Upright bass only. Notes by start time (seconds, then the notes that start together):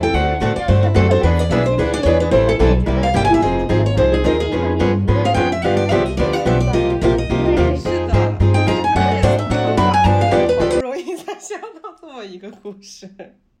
Already playing: E2
0.14 D2
0.42 A2
0.57 muted upright bass stroke
0.69 G2
0.96 F#2
1.23 E2
1.50 B1
1.78 D2
2.05 E2
2.33 A1
2.60 B1
2.87 C2
3.15 G1
3.42 F1
3.70 G#1
3.97 C2
4.25 D#2
4.53 F2
4.81 G2
5.08 G#2
5.36 F2
5.64 G2
5.91 C2
6.18 D2
6.46 B1
6.74 C2
7.02 A#1
7.29 C2
7.57 D#2
7.85 F2
8.13 G#2
8.39 G2
8.67 F2
8.95 F#2
9.23 G#2
9.50 A2
9.77 F#2
10.05 G2
10.32 E2
10.60 D2